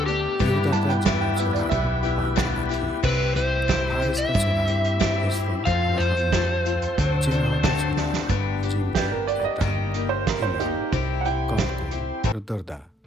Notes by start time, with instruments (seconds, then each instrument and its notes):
Already playing: picked electric bass D2, tonewheel organ B3 D4 G4 A4
0.06 steel-string acoustic guitar A3 B3 D4 G4, electric slide guitar G4, closed hi-hat
0.39 steel-string acoustic guitar G2 E3 G3 B3 E4 G4, picked electric bass G2, tonewheel organ B3 E4 G4 B4, kick, closed hi-hat
0.72 picked electric bass G2, steel-string acoustic guitar G3 B3 E4 G4, upright piano A5, closed hi-hat
0.89 upright piano G5, closed hi-hat
1.05 steel-string acoustic guitar G2 E3 G3 B3 E4 G4, upright piano E5, kick, snare, closed hi-hat
1.21 upright piano G5
1.37 steel-string acoustic guitar G3 B3 E4 G4, upright piano E5, closed hi-hat
1.53 upright piano D5, closed hi-hat
1.69 picked electric bass B1, steel-string acoustic guitar G3 B3 E4 G4, upright piano E5, kick, closed hi-hat
2.03 steel-string acoustic guitar G3 B3 E4 G4, closed hi-hat
2.36 steel-string acoustic guitar G2 E3 G3 B3 E4 G4, kick, snare, closed hi-hat
2.69 steel-string acoustic guitar G3 B3 E4 G4, closed hi-hat
3.02 picked electric bass C2, steel-string acoustic guitar C3 G3 C4 E4 G4, tonewheel organ C4 E4 G4 E5, electric slide guitar B4, kick, crash
3.35 picked electric bass C2, steel-string acoustic guitar C4 E4 G4, electric slide guitar C5, closed hi-hat
3.68 steel-string acoustic guitar C3 G3 C4 E4 G4, kick, snare, closed hi-hat
4.00 steel-string acoustic guitar C4 E4 G4, closed hi-hat
4.18 electric slide guitar E5, closed hi-hat
4.34 picked electric bass G2, steel-string acoustic guitar G3 C4 E4 G4, kick, closed hi-hat
4.68 steel-string acoustic guitar C4 E4 G4, closed hi-hat
4.85 closed hi-hat
5.00 steel-string acoustic guitar C3 G3 C4 E4 G4, kick, snare, closed hi-hat
5.32 steel-string acoustic guitar C4 E4 G4, closed hi-hat
5.65 picked electric bass F2, steel-string acoustic guitar F3 C4 F4 A4, tonewheel organ C4 F4 A4 C5, electric slide guitar F5, kick, closed hi-hat
5.98 picked electric bass F2, steel-string acoustic guitar C4 F4 A4, electric slide guitar C5, closed hi-hat
6.17 closed hi-hat
6.32 steel-string acoustic guitar F3 C4 F4 A4, kick, snare, closed hi-hat
6.65 steel-string acoustic guitar C4 F4 A4, closed hi-hat
6.82 closed hi-hat
6.97 picked electric bass D2, steel-string acoustic guitar F#3 C4 D4 A4, tonewheel organ D4 F#4 A4 C5, kick, closed hi-hat
7.31 steel-string acoustic guitar C4 D4 A4, closed hi-hat
7.63 steel-string acoustic guitar D3 F#3 C4 D4 A4, kick, snare, closed hi-hat
7.97 tonewheel organ G3, steel-string acoustic guitar C4 D4 A4, snare
8.04 tonewheel organ A3 B3
8.09 tonewheel organ C4 D4
8.13 tonewheel organ E4 F4, snare
8.20 tonewheel organ G4 A4
8.26 picked electric bass G1, steel-string acoustic guitar G2 D3 G3, tonewheel organ B4 C5, kick, closed hi-hat
8.30 steel-string acoustic guitar B3 D4 G4, tonewheel organ B3 D4 G4 B4
8.63 steel-string acoustic guitar G3 B3 D4 G4, closed hi-hat
8.95 steel-string acoustic guitar G3 B3 D4 G4, upright piano G4, kick, snare, closed hi-hat
9.11 upright piano A#4
9.28 steel-string acoustic guitar G3 B3 D4 G4, upright piano D5, closed hi-hat
9.40 upright piano D5
9.44 upright piano D#5
9.61 picked electric bass G1, steel-string acoustic guitar G2 D#3 G3 A#3 D#4 G4, tonewheel organ A#3 D#4 G4 A#4, kick, closed hi-hat
9.94 steel-string acoustic guitar G3 A#3 D#4 G4, closed hi-hat
10.09 upright piano C5
10.27 steel-string acoustic guitar G3 A#3 D#4 G4, upright piano A#4, kick, snare, closed hi-hat
10.42 upright piano C5
10.59 steel-string acoustic guitar G3 A#3 D#4 G4, upright piano D#4 G4, closed hi-hat
10.91 picked electric bass C2, steel-string acoustic guitar C3 G3 C4 E4 G4, tonewheel organ C4 E4 G4 C5, kick, closed hi-hat
11.21 steel-string acoustic guitar G4, upright piano F#5
11.25 steel-string acoustic guitar C4 E4, upright piano G5, closed hi-hat
11.57 steel-string acoustic guitar G3 C4 E4 G4, kick, snare, closed hi-hat
11.91 steel-string acoustic guitar C4 E4 G4, closed hi-hat
12.24 picked electric bass A1, steel-string acoustic guitar A2 E3 A3 C4 E4 A4, tonewheel organ C4 E4 A4 C5, kick, closed hi-hat